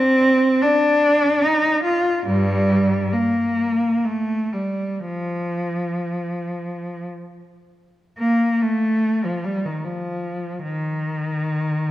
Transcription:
0.00 0.62 C4 loud
0.62 1.42 D4 loud
1.42 1.83 D#4 medium
1.83 2.25 F4 medium
2.26 3.08 G2 medium
2.26 3.10 G3 loud
3.12 4.04 A#3 medium
4.04 4.53 A3 medium
4.53 5.05 G3 medium
5.05 7.04 F3 medium
8.18 8.58 A#3 medium
8.61 9.23 A3 medium
9.25 9.44 F3 medium
9.45 9.64 G3 medium
9.65 9.84 D#3 medium
9.85 10.63 F3 medium
10.64 11.91 D#3 medium

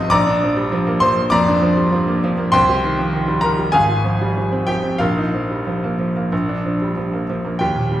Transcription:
0.00 0.13 G#1 medium
0.00 0.14 F3 medium
0.00 0.14 G3 medium
0.00 0.14 C4 medium
0.00 0.14 D#4 medium
0.00 0.14 D#5 medium
0.00 0.13 F5 medium
0.00 0.13 C6 loud
0.00 0.10 D#6 loud
0.00 0.14 F6 loud
0.10 1.28 A#1 medium
0.10 0.97 D5 medium
0.10 0.97 A#5 loud
0.10 1.00 D6 loud
0.27 0.51 D4 medium
0.43 0.66 F3 medium
0.57 0.72 G3 medium
0.72 0.96 F3 medium
0.87 1.10 A#3 medium
1.00 1.26 F3 medium
1.00 1.29 C5 medium
1.00 1.31 C6 loud
1.17 1.41 A#3 medium
1.30 1.56 F2 medium
1.30 2.50 D5 loud
1.30 2.50 A#5 loud
1.30 2.53 D6 loud
1.48 1.71 D4 medium
1.62 1.86 F3 medium
1.77 1.92 G3 medium
1.92 2.17 F3 medium
2.07 2.32 A#3 medium
2.24 2.48 F3 medium
2.38 2.53 A#3 medium
2.52 3.70 C2 medium
2.52 3.39 C5 medium
2.52 3.39 G5 loud
2.52 3.42 C6 loud
2.69 2.92 G4 medium
2.84 3.07 D#3 medium
2.99 3.13 F3 medium
3.13 3.37 D#3 medium
3.28 3.52 G3 medium
3.41 3.67 D#3 medium
3.41 3.71 A#4 medium
3.41 3.72 A#5 loud
3.58 3.73 G3 medium
3.72 4.96 G#1 medium
3.72 4.63 G#4 medium
3.72 4.63 F5 medium
3.72 4.66 G#5 loud
3.89 4.14 F4 medium
4.05 4.29 F3 medium
4.22 4.36 G3 medium
4.37 4.62 F3 medium
4.52 4.77 C4 medium
4.67 4.94 F3 medium
4.67 4.98 G4 medium
4.67 5.00 G5 loud
4.83 5.00 C4 medium
4.98 6.28 A#1 medium
4.98 7.24 F4 medium
4.98 7.24 A#4 medium
4.98 7.28 F5 loud
5.17 5.43 D#4 medium
5.34 5.60 F3 medium
5.50 5.67 G3 medium
5.67 5.93 F3 medium
5.84 6.09 A#3 medium
5.99 6.25 F3 medium
6.16 6.32 A#3 medium
6.32 7.57 A#1 medium
6.49 6.74 D4 medium
6.66 6.90 F3 medium
6.82 6.97 G3 medium
6.97 7.23 F3 medium
7.13 7.39 A#3 medium
7.30 7.55 F3 medium
7.45 7.60 A#3 medium
7.59 8.00 D#2 medium
7.59 8.00 G4 medium
7.59 8.00 G5 medium
7.75 8.00 A#2 medium
7.92 8.00 G3 soft

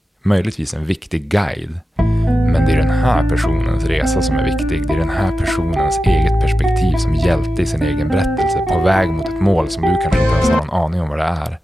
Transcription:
1.99 6.02 A1 medium
1.99 2.22 E4 medium
2.27 2.51 B3 medium
2.57 3.04 C4 medium
3.15 3.38 D4 medium
3.44 3.91 E4 medium
4.02 4.26 C4 medium
4.31 4.55 C4 medium
4.59 4.83 D4 medium
4.89 5.13 E4 medium
5.18 5.42 E4 medium
5.48 5.71 E4 medium
5.76 6.00 G4 medium
6.06 10.09 A1 medium
6.06 6.53 G4 medium
6.64 6.87 F#4 medium
6.94 7.17 E4 medium
7.23 7.69 E4 medium
7.81 8.04 D4 medium
8.10 8.33 C4 medium
8.38 8.62 G4 medium
8.67 8.90 F#4 medium
8.95 9.19 E4 medium
9.25 9.72 E4 medium
9.83 10.07 G4 medium
10.11 10.37 A1 medium
10.11 10.59 C4 medium
10.11 10.36 E4 medium
10.11 10.59 E4 medium
10.11 10.59 G4 soft
10.11 10.59 A4 medium
10.11 10.59 C5 loud
10.11 kick medium
10.11 crash medium
10.42 10.54 D2 medium
10.42 10.59 B3 medium
10.42 closed hi-hat soft

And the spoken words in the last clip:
möjligtvis en viktig guide. Men det är den här personens resa som är viktig. Det är den här personens eget perspektiv som hjälte i sin egen berättelse på väg mot ett mål som du kanske inte ens har någon aning om vad det är.